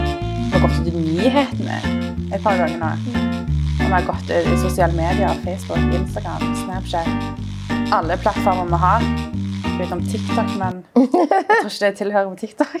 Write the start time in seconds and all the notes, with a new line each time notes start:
Already playing: D4 F4 A4
0.06 short guiro
0.21 A1, high conga, long guiro
0.38 high conga
0.52 D2 D4 F4 A4, high conga, low conga, short guiro
0.70 high conga, short guiro
0.87 F2, high conga, long guiro
1.19 C4 F4 A4, high conga, short guiro
1.37 short guiro
1.52 A2, high conga, long guiro
1.84 F2 C4 F4 A4, high conga, short guiro
2.01 short guiro
2.17 F2, high conga, long guiro
2.48 C4 F4 A4, high conga, short guiro
2.67 short guiro
2.82 A2, high conga, long guiro
3.14 F2 C4 F4 A4, high conga, short guiro
3.32 short guiro
3.47 D2, high conga, long guiro
3.80 D4 F#4 A4, high conga, short guiro
3.98 short guiro
4.13 F#2, high conga, long guiro
4.45 D2 D4 F#4 C5, high conga, short guiro
4.63 short guiro
4.78 D2, high conga, long guiro
5.10 D4 F#4 A4, high conga, short guiro
5.28 short guiro
5.43 F#2, high conga, long guiro
5.75 D2 D4 F#4 A4, high conga, short guiro
5.92 short guiro
6.08 G1, high conga, long guiro
6.40 D4 G4 A#4, high conga, short guiro
6.56 short guiro
6.72 A#1, high conga, long guiro
7.04 G1 D4 G4 A#4, high conga, short guiro
7.20 short guiro
7.37 G1, high conga, long guiro
7.70 D4 G4 A#4, high conga, short guiro
7.86 short guiro
8.02 A#1, high conga, long guiro
8.35 G1 D4 G4 A#4, high conga, short guiro
8.52 short guiro
8.68 D#2, high conga, long guiro
9.00 D#4 G4 A#4, high conga, short guiro
9.17 short guiro
9.33 G2, high conga, long guiro
9.64 F2 D#4 G4 A#4, high conga, short guiro
9.83 short guiro
9.98 G2, high conga, long guiro
10.29 D4 G4 A#4, high conga, short guiro
10.48 short guiro
10.63 A#2, high conga, long guiro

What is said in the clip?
vi har gått ut i nyhetene et par ganger nå. Og vi har gått ut i sosiale medier, Facebook, Instagram, Snapchat. Alle plattformer vi har. Utenom TikTok, men jeg tror ikke det tilhører med TikTok.